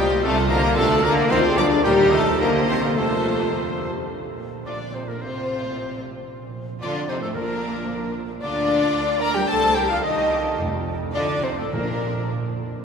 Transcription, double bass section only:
Already playing: C2
0.24 C2
0.78 D2
1.30 D2
1.84 D#2
2.40 D#2
2.97 F2
4.11 A#1
4.67 A#1
5.22 A1
6.29 A#1
6.82 F2
7.35 A#1
8.42 D2
8.95 D2
9.48 C2
10.03 C2
10.59 F2
11.15 F2
11.73 A#1

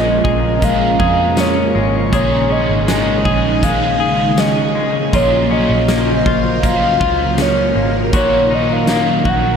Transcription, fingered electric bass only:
Already playing: A#1
0.25 A#1
1.00 F2
1.75 G#1
2.13 A#1
2.69 G#1
3.25 A#1
5.13 A#1
5.70 A#1
6.26 A#1
7.01 C#2
7.75 G#1
8.13 A#1
8.69 G#1
9.25 A#1

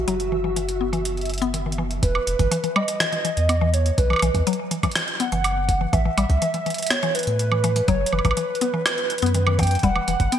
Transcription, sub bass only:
0.08 F#1
2.03 E1
2.27 E1
2.39 G1
3.37 E2
3.98 B1
4.22 B1
4.35 E2
5.32 F#1
5.93 A1
6.17 A1
6.30 C#2
7.27 A2
7.88 F#1
8.13 F#1
8.25 A1
9.22 F#2
9.83 E1
10.08 E1
10.20 G1

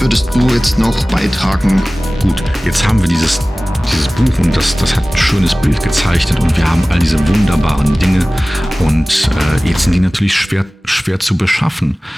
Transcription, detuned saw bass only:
1.52 E1
2.38 E1
3.24 G1
3.75 B1
3.92 B1
4.26 E1
4.86 D#1
5.12 E1
7.01 E1
7.86 E1
8.38 G1
8.72 E1
9.24 B1
9.41 B1
9.75 E1

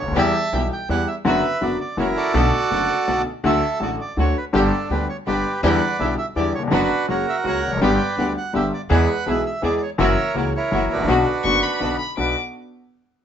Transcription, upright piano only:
0.03 C#2
0.08 D2
0.13 D#2 E2 E3 G3 B3 G4
0.53 B1 B2 E3 G3 B3 G4
0.89 E2 E3 G3 B3 G4
1.25 F#2 D3 F#3 B3 F#4
1.61 F#2 D3 F#3 B3 F#4
1.97 F#2 E3 F#3 A#3 C#4 F#4
2.34 B1 B2 D3 A3 B3 F#4
2.71 F#1 F#2 D3 A3 B3 F#4
3.08 B1 B2 D3 A3 B3 F#4
3.44 D2 D3 F#3 A3 F#4
3.79 A1 A2 D3 F#3 A3 F#4
4.17 D2 D3 F#3 A3 F#4
4.53 G1 G2 D3 G3 B3 G4
4.91 D2 D3 G3 B3 G4
5.26 G1 G2 D3 G3 B3 G4
5.63 E2 D3 E3 G3 B3 E4
5.99 B1 B2 D3 G3 B3 E4
6.36 E2 D3 E3 G3 B3 E4
6.59 D#2
6.63 E2
6.67 F2 D3 F#3 B3
6.72 F#2 F#4
7.08 F#2 C#3 F#3 A#3 F#4
7.44 C#2 C#3 F#3 A#3 F#4
7.67 E2
7.73 F2
7.77 F#2
7.81 G1 G2 D3 G3 B3 G4
8.18 D2 D3 G3 B3 G4
8.53 G1 G2 D3 G3 B3 G4
8.90 E2 E3 G#3 B3 G#4
9.26 B1 B2 E3 G#3 B3 G#4
9.62 E2 E3 G#3 B3 G#4
9.98 F#2 E3 F#3 A#3 C#4 F#4
10.34 C#2 C#3 E3 A#3 C#4 F#4
10.71 F#2 E3 F#3 A#3 C#4 F#4
10.94 G#1 A1
11.03 A#1
11.07 B1 B2 D3 F#3 B3 F#4
11.45 F#1 F#2 D3 F#3 B3 F#4
11.80 B1 B2 D3 F#3 B3 F#4
12.17 B1 B3 D4 F#4

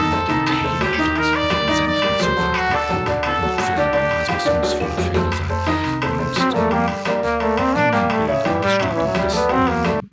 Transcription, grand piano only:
0.12 A3 A4 C5
0.28 D#3 D#4 D#5
0.64 A3 A4 C5
0.98 D#3 D#4 D#5
1.16 D#3 D#4 D#5
1.50 G3 G4 A#4
1.68 D#3 D#4 D#5
2.03 G3 G4 A#4
2.37 F#3 F#4 A4
2.72 D3 D4 D5
2.90 F#3 F#4 A4
3.07 D3 D4 D5
3.42 F#3 F#4 A4
3.77 D3 D4 D5
3.93 D3 D4 D5
4.28 F3 F4 G4
4.45 D3 D4 D5
4.80 F3 F4 G4
5.16 A3 A4 C5
5.49 A3 A4 C5
5.66 D#3 D#4 D#5
6.02 A3 A4 C5
6.19 A3 A4 C5
6.53 A#3 A#4 D5
6.72 G3 G4 G5
7.06 A#3 A#4 D5
7.40 A#3 A#4 D5
7.57 A#3 A#4 D5
7.93 G3 G4 G5
8.28 C#4 C#5 E5
8.45 G3 G4 G5
8.80 C#4 C#5 E5
8.97 C#4 C#5 E5
9.32 A3 A4 D5
9.49 F#3 F#4 F#5
9.84 A3 A4 D5

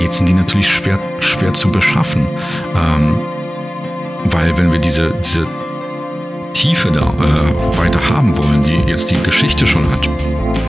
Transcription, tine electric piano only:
Already playing: D3 A3 C4 F4
1.35 D3 A3 C4 F4
7.00 A3 C4 F4
7.56 A3 C4 F4
9.32 A3 C4 F4
10.38 A3 C4 F4

